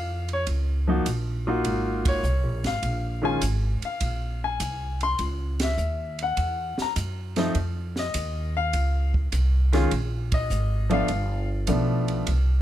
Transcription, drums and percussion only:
0.29 ride soft
0.47 kick soft
0.47 ride medium
1.06 kick soft
1.06 hi-hat pedal medium
1.06 ride medium
1.64 kick soft
1.64 ride medium
2.05 kick medium
2.05 ride medium
2.23 hi-hat pedal medium
2.64 snare soft
2.64 ride soft
2.83 kick soft
2.83 ride medium
3.41 kick soft
3.41 hi-hat pedal medium
3.41 ride medium
3.82 ride soft
4.00 kick soft
4.00 ride medium
4.60 kick soft
4.60 hi-hat pedal medium
4.60 ride medium
5.01 ride soft
5.19 kick soft
5.19 ride medium
5.60 snare medium
5.60 ride medium
5.77 hi-hat pedal soft
6.19 ride soft
6.37 kick soft
6.37 ride medium
6.78 snare soft
6.96 kick soft
6.96 hi-hat pedal medium
6.96 ride medium
7.36 snare soft
7.36 ride soft
7.55 kick soft
7.55 ride medium
7.96 snare soft
8.14 kick soft
8.14 hi-hat pedal soft
8.14 ride medium
8.73 kick soft
8.73 ride medium
9.14 kick medium
9.32 kick soft
9.32 hi-hat pedal soft
9.32 ride medium
9.73 snare soft
9.73 ride soft
9.91 kick soft
9.91 ride medium
10.32 kick medium
10.32 ride medium
10.50 hi-hat pedal medium
10.90 ride soft
11.08 kick soft
11.08 ride medium
11.67 kick soft
11.67 hi-hat pedal soft
11.67 ride medium
12.08 ride soft
12.27 kick soft
12.27 ride medium

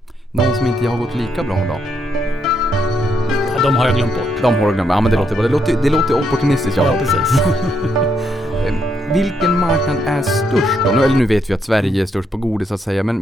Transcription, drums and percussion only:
0.38 tabla tin medium
0.38 tabla ge medium
0.97 tabla te medium
1.12 tabla te soft
1.27 tabla ke medium
1.42 tabla te medium
1.56 tabla tin medium
1.56 tabla ge medium
2.15 tabla tin medium
2.72 tabla na medium
2.72 tabla ge medium
3.02 tabla ge soft
3.31 tabla te medium
3.45 tabla te medium
3.60 tabla ke soft
3.75 tabla te medium
3.89 tabla tin medium
3.89 tabla ge medium
4.47 tabla na medium
5.05 tabla tin medium
5.05 tabla ge medium
5.63 tabla tin medium
6.21 tabla te medium
6.35 tabla te soft
6.50 tabla ke medium
6.64 tabla te medium
6.79 tabla na medium
6.79 tabla ge medium
7.08 tabla ge soft
7.37 tabla tin medium
7.37 tabla ge medium
7.96 tabla na medium
8.53 tabla tin medium
8.53 tabla ge medium
8.82 tabla na soft
9.10 tabla tin medium
9.40 tabla na medium
9.69 tabla na medium
9.69 tabla ge medium
9.98 tabla te medium
10.27 tabla na medium
10.27 tabla ge medium
10.56 tabla ge soft
10.85 tabla tin loud
10.85 tabla ge medium

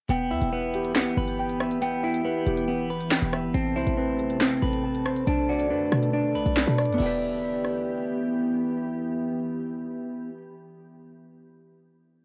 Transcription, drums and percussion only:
0.09 closed hi-hat medium
0.42 closed hi-hat medium
0.74 closed hi-hat medium
0.85 closed hi-hat medium
0.96 snare loud
0.96 clap medium
1.28 closed hi-hat medium
1.50 closed hi-hat medium
1.60 cross-stick loud
1.71 closed hi-hat medium
1.82 closed hi-hat medium
2.14 closed hi-hat medium
2.47 closed hi-hat medium
2.57 closed hi-hat medium
3.01 closed hi-hat medium
3.11 snare loud
3.11 clap loud
3.33 cross-stick loud
3.33 closed hi-hat medium
3.55 closed hi-hat medium
3.87 closed hi-hat medium
4.19 closed hi-hat medium
4.30 closed hi-hat medium
4.41 snare loud
4.41 clap medium
4.73 closed hi-hat medium
4.95 closed hi-hat medium
5.06 cross-stick loud
5.16 closed hi-hat medium
5.27 closed hi-hat medium
5.60 closed hi-hat medium
5.92 cross-stick loud
5.92 closed hi-hat medium
6.03 closed hi-hat medium
6.46 closed hi-hat medium
6.57 snare loud
6.57 clap loud
6.78 cross-stick medium
6.78 closed hi-hat medium
6.78 open hi-hat medium
6.86 closed hi-hat medium
6.93 closed hi-hat medium
7.00 crash medium
7.65 cross-stick medium

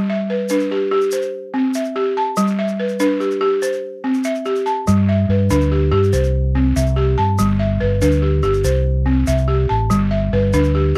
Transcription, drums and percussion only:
0.49 shaker medium
0.60 shaker soft
1.01 shaker soft
1.11 shaker medium
1.22 shaker soft
1.74 shaker medium
1.85 shaker soft
2.37 shaker medium
2.47 shaker soft
2.68 shaker soft
2.89 shaker soft
3.00 shaker medium
3.21 shaker soft
3.31 shaker soft
3.62 shaker medium
3.73 shaker soft
4.14 shaker soft
4.24 shaker soft
4.35 shaker soft
4.45 shaker soft
4.56 shaker soft
4.66 shaker soft
4.88 shaker medium
5.50 shaker medium
5.61 shaker soft
6.04 shaker soft
6.13 shaker medium
6.24 shaker soft
6.77 shaker medium
6.87 shaker soft
7.39 shaker medium
8.02 shaker medium
8.12 shaker soft
8.43 shaker soft
8.54 shaker soft
8.64 shaker medium
9.27 shaker medium
9.38 shaker soft
9.91 shaker medium
10.53 shaker medium
10.64 shaker soft

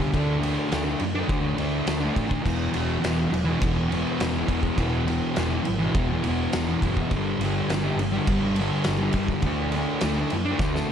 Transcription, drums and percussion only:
0.14 kick medium
0.14 ride loud
0.43 ride medium
0.72 snare loud
0.72 ride loud
1.00 ride medium
1.29 kick loud
1.29 ride loud
1.58 ride medium
1.87 snare loud
1.87 ride loud
2.16 kick loud
2.16 ride medium
2.31 kick medium
2.46 kick medium
2.46 crash loud
2.74 ride medium
3.04 snare loud
3.04 ride loud
3.34 ride medium
3.62 kick loud
3.62 ride loud
3.92 ride medium
4.20 snare loud
4.20 ride loud
4.48 kick medium
4.48 ride medium
4.63 kick medium
4.78 kick loud
4.78 ride loud
5.08 ride medium
5.36 snare loud
5.36 ride loud
5.65 ride medium
5.95 kick loud
5.95 ride loud
6.24 ride medium
6.53 snare loud
6.53 ride loud
6.82 kick loud
6.82 ride medium
6.97 kick medium
7.11 kick medium
7.11 ride loud
7.41 ride medium
7.69 snare loud
7.69 ride loud
7.99 ride medium
8.27 kick loud
8.27 ride loud
8.56 ride medium
8.84 snare loud
8.84 ride loud
9.13 kick medium
9.13 ride medium
9.28 kick medium
9.42 kick medium
9.42 ride loud
9.72 ride medium
10.01 snare loud
10.01 ride loud
10.30 ride medium
10.59 kick loud
10.59 snare medium
10.76 snare medium

